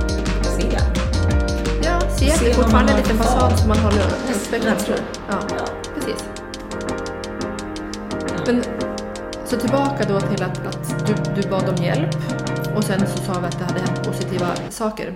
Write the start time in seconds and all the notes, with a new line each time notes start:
Already playing: D#3 G3 D4 D#4 F4 A#4 C5 D5
0.01 closed hi-hat
0.08 G4, kick, closed hi-hat, tambourine
0.18 snare, high bongo
0.26 G1, snare, closed hi-hat
0.36 high bongo
0.41 G3 D4 D#4 F4 A#4, closed hi-hat, tambourine
0.46 C5
0.53 high bongo
0.61 F4, snare, closed hi-hat
0.70 snare
0.78 C2, kick, closed hi-hat, tambourine
0.96 A#1 C5, snare, closed hi-hat
1.05 kick
1.12 F2 G3 D4 D#4 F4 A#4, snare, open hi-hat, tambourine
1.23 closed hi-hat
1.28 C2 D#3 G3 D4 F4 D5, kick, closed hi-hat
1.33 A#4
1.40 closed hi-hat
1.48 kick, closed hi-hat, tambourine
1.58 snare
1.65 G1 A#4, snare, closed hi-hat
1.81 G3 D4 D#4 F4 G4, closed hi-hat, tambourine
1.85 C5
2.01 D5, snare, closed hi-hat
2.18 C2, kick, closed hi-hat, tambourine
2.27 C2, snare, high bongo
2.35 snare, closed hi-hat
2.45 snare
2.52 G3 D4 D#4 F4 A#4, open hi-hat, tambourine, high bongo
2.62 closed hi-hat
2.68 C2 G3 D#4 F4 G4 D5, kick, closed hi-hat
2.73 A#4
2.80 closed hi-hat
2.88 G4, kick, closed hi-hat, tambourine
2.97 snare, closed hi-hat, high bongo
3.05 G1, snare, closed hi-hat, tambourine
3.14 high bongo
3.20 G3 D4 D#4 F4 A#4, closed hi-hat, tambourine
3.25 C5
3.32 high bongo
3.40 F2 F4, snare, closed hi-hat
3.49 snare
3.57 kick, closed hi-hat, tambourine, high bongo
3.75 C5, snare, closed hi-hat
3.84 kick
3.91 G3 D4 D#4 F4 A#4, clap, open hi-hat, tambourine
4.02 clap, closed hi-hat, tambourine
4.07 F2 G#3 C4 D#4 G4 A#4 F5 G5, closed hi-hat, downlifter
4.12 A#4
4.19 closed hi-hat
4.27 closed hi-hat
4.45 closed hi-hat
4.60 F2 G#3 C4 D#4 G4, closed hi-hat
4.64 C5
4.79 closed hi-hat
4.97 closed hi-hat
5.14 closed hi-hat
5.31 F2 G#3 C4 D#4 G4 A#4, closed hi-hat
5.41 closed hi-hat
5.47 F2 G#3 C4 D#4 G4, closed hi-hat
5.52 A#4
5.59 closed hi-hat
5.67 closed hi-hat
5.84 closed hi-hat
5.99 F2 G#3 C4 D#4 G4, closed hi-hat
6.04 C5
6.19 closed hi-hat
6.36 closed hi-hat
6.54 closed hi-hat
6.70 F2 G#3 C4 D#4 G4 A#4, closed hi-hat
6.81 closed hi-hat
6.86 F2 G#3 C4 D#4 G4, closed hi-hat
6.91 A#4
6.98 closed hi-hat
7.06 closed hi-hat
7.24 closed hi-hat
7.39 F2 G#3 C4 D#4 G4, closed hi-hat
7.43 C5
7.59 closed hi-hat
7.76 closed hi-hat
7.94 closed hi-hat
8.10 F2 G#3 C4 D#4 G4 A#4, closed hi-hat
8.20 closed hi-hat
8.26 F2 G#3 C4 D#4 G4, closed hi-hat
8.31 A#4
8.38 closed hi-hat
8.46 closed hi-hat
8.63 closed hi-hat
8.78 F2 G#3 C4 D#4 G4, closed hi-hat
8.83 C5
8.98 closed hi-hat
9.16 closed hi-hat
9.33 closed hi-hat
9.49 F2 G#3 C4 D#4 G4 A#4, closed hi-hat
9.60 closed hi-hat
9.65 C3 D#3 G3 D4 D#4 F4 C5 D5, closed hi-hat
9.70 A#4
9.77 closed hi-hat
9.85 closed hi-hat
10.03 closed hi-hat
10.18 C3 G3 D4 D#4 F4, closed hi-hat
10.22 C5
10.38 closed hi-hat
10.55 closed hi-hat
10.64 high bongo
10.72 closed hi-hat
10.88 C3 G3 D4 D#4 F4 A#4, closed hi-hat, high bongo
10.99 closed hi-hat
11.05 C3 G3 D4 D#4 F4, closed hi-hat
11.10 A#4
11.17 closed hi-hat
11.25 closed hi-hat
11.42 closed hi-hat
11.52 high bongo
11.57 C3 G3 D4 D#4 F4, closed hi-hat
11.62 C5
11.70 high bongo
11.77 closed hi-hat
11.94 closed hi-hat
12.12 closed hi-hat
12.28 C3 G3 D4 D#4 F4 A#4, closed hi-hat
12.39 closed hi-hat
12.44 C3 G3 D4 D#4 F4, closed hi-hat
12.49 A#4
12.56 closed hi-hat
12.64 closed hi-hat
12.82 closed hi-hat
12.97 C3 G3 D4 D#4 F4, closed hi-hat
13.01 C5
13.17 closed hi-hat
13.34 closed hi-hat
13.44 high bongo
13.52 closed hi-hat
13.68 C3 G3 D4 D#4 F4 A#4, closed hi-hat, high bongo
13.78 closed hi-hat
13.84 C3 G3 D4 D#4 F4, closed hi-hat, noise sweep
13.88 A#4
13.96 closed hi-hat
14.04 closed hi-hat
14.21 closed hi-hat
14.31 high bongo
14.36 C3 G3 D4 D#4 F4, closed hi-hat
14.41 C5
14.48 high bongo
14.56 closed hi-hat